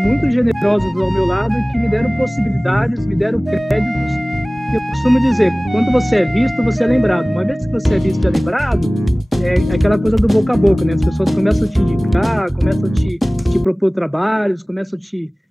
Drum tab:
CC |----------------|----------------|----------------|----------------|
HH |----------------|----------------|----------------|----------------|
SD |----------------|----------------|----------------|----------------|
BD |----------------|----------------|----------------|----------------|

CC |x---------------|----------------|----------------|
HH |-xx-xxxxxxxxxxox|xxxxxxxxxxxxxxox|xxx-xxxxxxxxxxox|
SD |-o--o-o-----o--o|----o-------o--o|----o-------o---|
BD |o--o---o--o---o-|o--o---o--o---o-|o--o---o--o---o-|